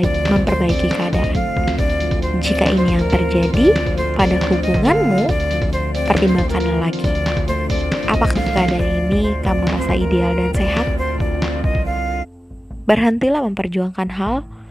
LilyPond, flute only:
\new Staff \with { instrumentName = "Flute" } { \time 4/4 \key d \minor \tempo 4 = 137 d''4 c''8 d''4 ees''8 f''4 | d''4 c''8 d''8. c''8 bes'4~ bes'16 | d''4 c''8 d''4 ees''8 f''4 | d''4 c''8 d''8. c''8 bes'4~ bes'16 |
d''4 c''8 d''4 ees''8 f''4 | d''4 c''8 d''8. c''8 bes'4~ bes'16 | d''4 c''8 d''4 ees''8 f''4 | }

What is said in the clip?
memperbaiki keadaan. Jika ini yang terjadi pada hubunganmu, pertimbangkanlah lagi. Apakah keadaan ini kamu rasa ideal dan sehat? Berhentilah memperjuangkan hal